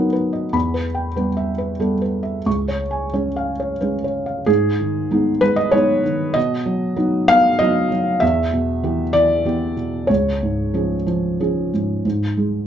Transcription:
Already playing: B2 F#3 B3 D#4 A#4 B4 D#5 F#5 B5
0.13 B4
0.33 D#5
0.53 E2 B5
0.74 B4
0.95 G5
1.16 G3 B3 B4
1.37 E5
1.58 B4
1.80 G3 B3 A4
2.02 B4
2.23 E5
2.46 C#2 C#6
2.68 C#5
2.91 G#5
3.13 G#3 C#4 C#5
3.36 F5
3.60 C#5
3.81 G#3 C#4 B4
4.04 C#5
4.26 F5
4.46 G#2 G#4
4.80 D#3
5.11 G#3 B3 D#4
5.41 G#3 B4
5.56 D#5
5.71 G#3 B3 D#4 C#5
6.03 D#3
6.34 B2 D#5
6.66 F#3
6.96 F#3 B3 D#4
7.28 B3 F5
7.59 F#3 B3 D#4 D#5
7.91 F#3
8.20 E2 E5
8.53 B2
8.83 E3 B3 G4
9.13 E3 D5
9.45 E3 B3 G4
9.76 B2
10.07 C#2 C#5
10.42 G#2
10.74 F3 C#4 G#4
11.07 F3
11.40 F3 C#4 G#4
11.73 G#2
12.05 G#2
12.37 G#3

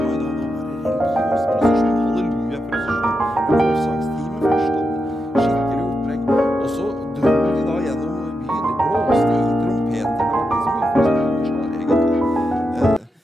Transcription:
Already playing: D#2 D#3 C#4 G4 A#4 D#5
0.85 C5 D#5
1.00 C#5 F5
1.16 D#5 G5
1.32 C#5 F5
1.48 C5 D#5
1.61 A#1 A#2 D4 G#4 A#4 F5
2.73 F6 G#6
2.88 D6 F6
3.03 A#5 D6
3.20 G#5 C6
3.36 G5 A#5
3.49 D#2 D#3 D#4 G4 A#4
3.53 F5
3.60 G5
4.41 D#4 G4 A#4 F#5
4.52 G5
5.35 A#1 A#2 C#4 G#4 A#4 F5
6.28 C#4 G#4 A#4 C5
6.38 C#5
7.23 D#2 D#3 C#4 G4 A#4 D#5
8.49 A#5 C#6
8.64 C6
8.79 G5 A#5
8.94 D#5 G5
9.08 A#1 A#2 C4 G#4 A#4
9.12 D4 F5
10.04 F5 G#5
10.20 G5 A#5
10.33 G#5 C6
10.51 A#5 D6
10.67 G5 A#5
10.82 F5 G#5
10.95 D#2 D#3 C#4 G4 A#4 C#5
11.05 D#5
11.88 E2 E3 D4 G#4 B4 E5
12.21 B5
12.36 G#5
12.51 F#5
12.81 A1 A2 C#4 G#4 A4 E5

